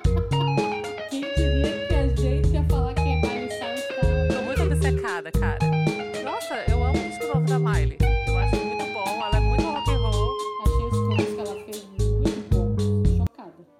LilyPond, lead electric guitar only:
\new Staff \with { instrumentName = "Lead electric guitar" } { \time 5/4 \key ees \mixolydian \tempo 4 = 113 r8 bes''16 aes''8 g''16 f''16 ees''8 des''4. r4 r16 | r8 aes''16 g''8 f''16 ees''16 des''8 c''4. r4 r16 | r8 aes''16 g''8 f''16 ees''16 fes''8 f''4. r4 r16 | g''8. aes''8. g''8 aes''16 bes''16 aes''8. bes''16 c'''4.~ |
c'''4 r1 | }